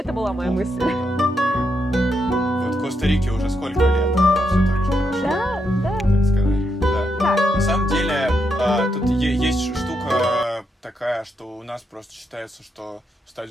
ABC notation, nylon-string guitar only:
X:1
M:2/4
L:1/8
Q:1/4=81
K:Bm
V:1 name="Nylon-string guitar"
B,, F, F D | B,, F, F D | F, C F F, | F, C F F, |
G, D G G, | G, D G G, | B, F B, F |]